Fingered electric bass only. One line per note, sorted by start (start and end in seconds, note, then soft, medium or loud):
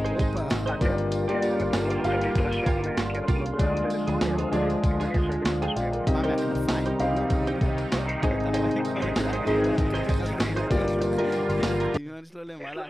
0.00 0.11 G#1 loud
0.19 0.42 G#1 medium
0.50 0.73 G#1 medium
0.81 1.25 G1 medium
1.60 1.70 G1 loud
1.73 1.96 G1 medium
2.04 2.27 G1 medium
2.35 2.58 G1 loud
2.66 2.89 G1 medium
2.97 3.20 G1 medium
3.28 3.51 C2 medium
3.59 3.82 D2 loud
4.07 4.17 D2 medium
4.21 4.43 D2 medium
4.52 4.74 D2 medium
4.84 5.06 D2 loud
5.14 5.37 D2 loud
5.44 5.67 D2 medium
5.76 5.98 A#1 medium
6.07 6.29 C2 loud
6.54 6.65 C2 medium
6.68 6.91 C2 medium
6.99 7.22 C2 medium
7.30 7.53 C2 loud
7.61 7.84 C2 medium
7.92 8.15 C2 medium
8.23 8.68 G#1 loud
9.02 9.12 G#1 medium
9.16 9.38 G#1 loud
9.47 9.69 G#1 medium
9.78 10.00 G#1 loud
10.09 10.31 G#1 loud
10.40 10.62 G#1 loud
10.71 11.15 G1 loud
11.49 11.60 G1 medium
11.63 11.86 G1 medium
11.94 11.98 G1 medium